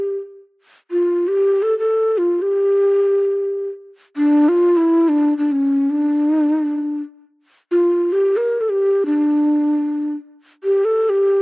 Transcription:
0, 0, Header, 1, 2, 480
1, 0, Start_track
1, 0, Tempo, 500000
1, 10962, End_track
2, 0, Start_track
2, 0, Title_t, "Ney"
2, 0, Program_c, 0, 77
2, 0, Note_on_c, 0, 67, 76
2, 148, Note_off_c, 0, 67, 0
2, 875, Note_on_c, 0, 65, 69
2, 1227, Note_on_c, 0, 67, 75
2, 1241, Note_off_c, 0, 65, 0
2, 1560, Note_on_c, 0, 69, 81
2, 1575, Note_off_c, 0, 67, 0
2, 1710, Note_off_c, 0, 69, 0
2, 1716, Note_on_c, 0, 69, 77
2, 2091, Note_on_c, 0, 65, 72
2, 2105, Note_off_c, 0, 69, 0
2, 2322, Note_on_c, 0, 67, 72
2, 2337, Note_off_c, 0, 65, 0
2, 3526, Note_off_c, 0, 67, 0
2, 4000, Note_on_c, 0, 62, 78
2, 4306, Note_on_c, 0, 65, 79
2, 4320, Note_off_c, 0, 62, 0
2, 4578, Note_on_c, 0, 64, 72
2, 4592, Note_off_c, 0, 65, 0
2, 4884, Note_on_c, 0, 62, 73
2, 4899, Note_off_c, 0, 64, 0
2, 5156, Note_off_c, 0, 62, 0
2, 5162, Note_on_c, 0, 62, 67
2, 5296, Note_on_c, 0, 61, 66
2, 5311, Note_off_c, 0, 62, 0
2, 5667, Note_on_c, 0, 62, 67
2, 5681, Note_off_c, 0, 61, 0
2, 6727, Note_off_c, 0, 62, 0
2, 7404, Note_on_c, 0, 65, 77
2, 7800, Note_on_c, 0, 67, 73
2, 7814, Note_off_c, 0, 65, 0
2, 8032, Note_on_c, 0, 70, 78
2, 8046, Note_off_c, 0, 67, 0
2, 8263, Note_on_c, 0, 69, 56
2, 8277, Note_off_c, 0, 70, 0
2, 8348, Note_on_c, 0, 67, 81
2, 8362, Note_off_c, 0, 69, 0
2, 8678, Note_off_c, 0, 67, 0
2, 8698, Note_on_c, 0, 62, 75
2, 9748, Note_off_c, 0, 62, 0
2, 10212, Note_on_c, 0, 67, 80
2, 10413, Note_on_c, 0, 69, 76
2, 10427, Note_off_c, 0, 67, 0
2, 10650, Note_on_c, 0, 67, 81
2, 10665, Note_off_c, 0, 69, 0
2, 10962, Note_off_c, 0, 67, 0
2, 10962, End_track
0, 0, End_of_file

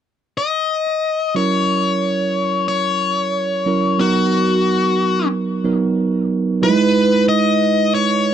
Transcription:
0, 0, Header, 1, 3, 480
1, 0, Start_track
1, 0, Tempo, 659341
1, 989, Time_signature, 4, 2, 24, 8
1, 6068, End_track
2, 0, Start_track
2, 0, Title_t, "Lead electric guitar"
2, 0, Program_c, 0, 29
2, 274, Note_on_c, 0, 75, 92
2, 989, Note_off_c, 0, 75, 0
2, 992, Note_on_c, 0, 73, 90
2, 1944, Note_off_c, 0, 73, 0
2, 1952, Note_on_c, 0, 73, 83
2, 2916, Note_on_c, 0, 66, 69
2, 2939, Note_off_c, 0, 73, 0
2, 3844, Note_off_c, 0, 66, 0
2, 4828, Note_on_c, 0, 71, 92
2, 5279, Note_off_c, 0, 71, 0
2, 5305, Note_on_c, 0, 75, 103
2, 5781, Note_off_c, 0, 75, 0
2, 5784, Note_on_c, 0, 73, 95
2, 6068, Note_off_c, 0, 73, 0
2, 6068, End_track
3, 0, Start_track
3, 0, Title_t, "Tine electric piano"
3, 0, Program_c, 1, 4
3, 980, Note_on_c, 1, 54, 56
3, 986, Note_on_c, 1, 61, 48
3, 991, Note_on_c, 1, 64, 50
3, 995, Note_on_c, 1, 70, 60
3, 1116, Control_c, 1, 64, 127
3, 2636, Note_off_c, 1, 54, 0
3, 2639, Note_off_c, 1, 61, 0
3, 2641, Note_off_c, 1, 64, 0
3, 2643, Note_off_c, 1, 70, 0
3, 2664, Note_on_c, 1, 54, 48
3, 2665, Note_on_c, 1, 61, 46
3, 2669, Note_on_c, 1, 64, 47
3, 2674, Note_on_c, 1, 70, 53
3, 2890, Note_off_c, 1, 54, 0
3, 2899, Note_on_c, 1, 54, 57
3, 2905, Note_on_c, 1, 59, 51
3, 2906, Note_off_c, 1, 70, 0
3, 2907, Note_off_c, 1, 61, 0
3, 2909, Note_off_c, 1, 64, 0
3, 2910, Note_on_c, 1, 63, 50
3, 2915, Note_on_c, 1, 70, 64
3, 2918, Control_c, 1, 64, 0
3, 3043, Control_c, 1, 64, 127
3, 4080, Note_off_c, 1, 54, 0
3, 4083, Note_off_c, 1, 59, 0
3, 4085, Note_off_c, 1, 63, 0
3, 4088, Note_off_c, 1, 70, 0
3, 4105, Note_on_c, 1, 54, 52
3, 4109, Note_on_c, 1, 59, 45
3, 4110, Note_on_c, 1, 63, 47
3, 4116, Note_on_c, 1, 70, 56
3, 4809, Note_off_c, 1, 54, 0
3, 4816, Note_off_c, 1, 63, 0
3, 4818, Note_on_c, 1, 54, 52
3, 4825, Note_on_c, 1, 63, 55
3, 4829, Note_off_c, 1, 59, 0
3, 4831, Note_on_c, 1, 64, 59
3, 4832, Note_off_c, 1, 70, 0
3, 4837, Control_c, 1, 64, 0
3, 4837, Note_on_c, 1, 71, 71
3, 4866, Note_on_c, 1, 56, 66
3, 4871, Note_off_c, 1, 54, 0
3, 4987, Control_c, 1, 64, 127
3, 6068, Note_off_c, 1, 56, 0
3, 6068, Note_off_c, 1, 63, 0
3, 6068, Note_off_c, 1, 64, 0
3, 6068, Note_off_c, 1, 71, 0
3, 6068, End_track
0, 0, End_of_file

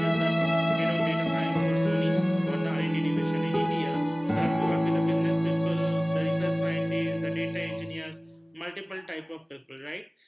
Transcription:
0, 0, Header, 1, 3, 480
1, 0, Start_track
1, 0, Key_signature, 3, "major"
1, 0, Tempo, 1119403
1, 669, Tempo, 1247401
1, 1149, Tempo, 1488834
1, 1628, Time_signature, 4, 2, 24, 8
1, 1629, Tempo, 1401869
1, 3522, End_track
2, 0, Start_track
2, 0, Title_t, "Violin"
2, 0, Program_c, 0, 40
2, 0, Note_on_c, 0, 76, 69
2, 661, Note_off_c, 0, 76, 0
2, 663, Note_on_c, 0, 73, 62
2, 1145, Note_on_c, 0, 71, 44
2, 1150, Note_off_c, 0, 73, 0
2, 1624, Note_off_c, 0, 71, 0
2, 1626, Note_on_c, 0, 73, 46
2, 2806, Note_off_c, 0, 73, 0
2, 3522, End_track
3, 0, Start_track
3, 0, Title_t, "Nylon-string guitar"
3, 0, Program_c, 1, 24
3, 0, Note_on_c, 1, 52, 48
3, 0, Note_on_c, 1, 56, 30
3, 60, Note_off_c, 1, 56, 0
3, 61, Note_on_c, 1, 57, 35
3, 176, Note_on_c, 1, 61, 31
3, 253, Note_off_c, 1, 57, 0
3, 300, Note_on_c, 1, 57, 34
3, 371, Note_off_c, 1, 61, 0
3, 424, Note_on_c, 1, 69, 35
3, 495, Note_off_c, 1, 57, 0
3, 539, Note_on_c, 1, 61, 35
3, 620, Note_off_c, 1, 69, 0
3, 650, Note_off_c, 1, 52, 0
3, 665, Note_on_c, 1, 52, 41
3, 666, Note_off_c, 1, 61, 0
3, 780, Note_on_c, 1, 56, 30
3, 896, Note_on_c, 1, 54, 28
3, 970, Note_off_c, 1, 56, 0
3, 1017, Note_on_c, 1, 56, 34
3, 1019, Note_off_c, 1, 54, 0
3, 1149, Note_on_c, 1, 62, 31
3, 1215, Note_off_c, 1, 56, 0
3, 1262, Note_on_c, 1, 56, 29
3, 1335, Note_off_c, 1, 62, 0
3, 1385, Note_on_c, 1, 68, 34
3, 1460, Note_off_c, 1, 56, 0
3, 1512, Note_on_c, 1, 62, 31
3, 1581, Note_off_c, 1, 68, 0
3, 1614, Note_off_c, 1, 52, 0
3, 1626, Note_on_c, 1, 45, 41
3, 1630, Note_off_c, 1, 62, 0
3, 1654, Note_on_c, 1, 52, 37
3, 1681, Note_on_c, 1, 61, 37
3, 1711, Note_on_c, 1, 64, 33
3, 1738, Note_on_c, 1, 69, 33
3, 1764, Note_off_c, 1, 69, 0
3, 1765, Note_on_c, 1, 73, 37
3, 2806, Note_off_c, 1, 45, 0
3, 2834, Note_off_c, 1, 52, 0
3, 2862, Note_off_c, 1, 61, 0
3, 2891, Note_off_c, 1, 64, 0
3, 2946, Note_off_c, 1, 73, 0
3, 3522, End_track
0, 0, End_of_file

